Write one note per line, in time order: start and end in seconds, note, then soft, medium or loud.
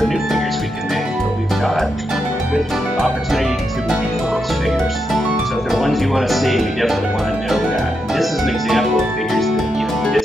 0.00 0.37 D2 medium
0.00 0.28 D3 medium
0.00 0.13 G#5 medium
0.15 0.43 A5 loud
0.29 0.58 D3 medium
0.29 0.58 A3 medium
0.29 0.37 A3 medium
0.29 0.58 D4 loud
0.29 0.33 D4 medium
0.29 0.59 F#4 loud
0.59 0.97 A1 medium
0.59 1.17 A2 medium
0.75 1.03 A5 medium
0.89 1.05 D3 medium
0.89 1.05 A3 medium
0.89 0.97 A3 medium
0.89 1.05 D4 loud
0.89 0.93 D4 medium
0.89 1.04 F#4 loud
1.05 1.20 D4 medium
1.05 1.19 F#4 medium
1.05 1.33 B5 loud
1.19 1.57 G1 loud
1.19 1.77 G2 medium
1.49 1.78 D3 medium
1.49 1.78 G3 loud
1.49 1.57 G3 medium
1.49 1.79 B3 loud
1.49 1.57 B3 medium
1.49 1.57 D4 medium
1.49 1.79 G4 loud
1.79 2.17 D2 medium
1.79 2.08 D3 medium
2.09 2.25 D3 medium
2.09 2.25 G3 loud
2.09 2.17 G3 medium
2.09 2.25 B3 medium
2.09 2.17 B3 medium
2.09 2.17 D4 medium
2.09 2.24 G4 medium
2.09 2.25 A5 loud
2.25 2.40 B3 soft
2.25 2.39 G4 medium
2.25 2.39 F#5 loud
2.40 2.77 E1 loud
2.40 2.97 E2 medium
2.40 2.55 G5 loud
2.56 2.69 B4 medium
2.69 2.98 D3 medium
2.69 2.98 G3 medium
2.69 2.77 G3 medium
2.69 2.98 B3 loud
2.69 2.77 B3 medium
2.69 2.77 D4 medium
2.69 2.98 E4 loud
2.69 2.85 D5 medium
2.85 2.99 F#5 loud
2.99 3.25 C#2 medium
2.99 3.28 F#2 medium
2.99 3.14 G5 loud
3.15 3.29 F#5 loud
3.29 3.54 B1 medium
3.29 3.58 G2 medium
3.29 3.37 G3 medium
3.29 3.37 B3 medium
3.29 3.37 D4 medium
3.29 3.45 E5 medium
3.45 3.59 D5 loud
3.59 3.97 A1 loud
3.59 4.16 A2 medium
3.59 3.74 C#5 medium
3.75 3.89 E5 loud
3.88 4.17 E3 medium
3.88 4.18 A3 loud
3.88 3.97 A3 medium
3.88 4.18 C#4 loud
3.88 3.97 C#4 medium
3.88 4.18 E4 loud
3.88 3.97 E4 medium
3.88 4.05 F#5 loud
4.05 4.19 D#5 loud
4.19 4.44 B1 medium
4.19 4.76 E2 medium
4.19 4.34 E5 loud
4.35 4.49 A4 medium
4.49 4.75 C#2 medium
4.49 4.64 E3 medium
4.49 4.64 A3 medium
4.49 4.56 A3 medium
4.49 4.65 C#4 medium
4.49 4.57 C#4 medium
4.49 4.64 E4 medium
4.49 4.57 E4 medium
4.49 4.64 C#5 medium
4.65 4.79 C#4 soft
4.65 4.79 E4 medium
4.65 4.79 E5 medium
4.79 5.17 D2 medium
4.79 5.08 D3 medium
4.79 4.94 F#5 loud
4.95 5.09 A5 loud
5.09 5.38 D3 medium
5.09 5.38 A3 medium
5.09 5.17 A3 medium
5.09 5.38 D4 loud
5.09 5.12 D4 medium
5.09 5.39 F#4 loud
5.09 5.24 B5 medium
5.25 5.39 C#6 loud
5.39 5.65 B1 medium
5.39 5.96 A2 medium
5.39 5.49 D6 loud
5.69 5.94 A1 medium
5.69 5.98 D3 medium
5.69 5.98 A3 medium
5.69 5.77 A3 medium
5.69 5.98 D4 medium
5.69 5.72 D4 medium
5.69 5.99 F#4 medium
5.99 6.37 G1 loud
5.99 6.56 G2 loud
6.15 6.29 D#5 loud
6.29 6.44 D3 loud
6.29 6.44 G3 loud
6.29 6.37 G3 medium
6.29 6.45 B3 loud
6.29 6.37 B3 medium
6.29 6.37 D4 medium
6.29 6.43 G4 medium
6.29 6.44 E5 medium
6.45 6.59 B3 soft
6.45 6.58 G4 medium
6.45 6.58 F#5 loud
6.58 6.96 D2 medium
6.58 6.88 F#2 medium
6.58 7.01 G5 loud
6.89 7.18 G2 medium
6.89 6.96 G3 medium
6.89 6.96 B3 medium
6.89 6.97 D4 medium
7.04 7.18 F#5 medium
7.18 7.56 A1 loud
7.18 7.76 A2 medium
7.18 7.33 E5 medium
7.34 7.48 G5 loud
7.48 7.64 E3 medium
7.48 7.64 G3 medium
7.48 7.56 G3 medium
7.48 7.64 C#4 loud
7.48 7.56 C#4 medium
7.48 7.63 E4 loud
7.48 7.56 E4 medium
7.48 7.64 A5 loud
7.64 7.79 C#4 medium
7.64 7.78 E4 medium
7.64 7.78 F#5 loud
7.78 8.16 E1 loud
7.78 8.07 B2 medium
7.78 7.94 G5 loud
7.94 8.08 B4 medium
8.08 8.37 C#3 medium
8.08 8.16 G3 medium
8.08 8.16 C#4 medium
8.08 8.16 E4 medium
8.08 8.24 E5 loud
8.24 8.38 G5 loud
8.38 8.76 D2 loud
8.38 8.67 D3 medium
8.38 8.54 F#5 loud
8.55 8.68 A5 loud
8.68 8.84 D3 medium
8.68 8.84 A3 loud
8.68 8.76 A3 medium
8.68 8.85 D4 loud
8.68 8.72 D4 medium
8.68 8.83 F#4 loud
8.68 8.84 C#6 loud
8.84 8.99 D4 soft
8.84 8.98 F#4 medium
8.84 8.98 B5 loud
8.98 9.36 A1 medium
8.98 9.56 A2 medium
8.98 9.41 A5 loud
9.28 9.57 D3 medium
9.28 9.58 A3 loud
9.28 9.36 A3 medium
9.28 9.58 D4 medium
9.28 9.32 D4 medium
9.28 9.58 F#4 loud
9.58 9.96 D2 medium
9.58 9.87 D3 medium
9.58 9.88 A3 medium
9.75 10.04 D4 medium
9.88 10.17 D3 medium
9.88 10.20 A3 medium
9.88 10.18 A3 medium
9.88 10.18 D4 loud
9.88 10.18 F#4 loud
9.88 10.04 B4 medium
10.04 10.18 D4 medium
10.04 10.18 G#4 medium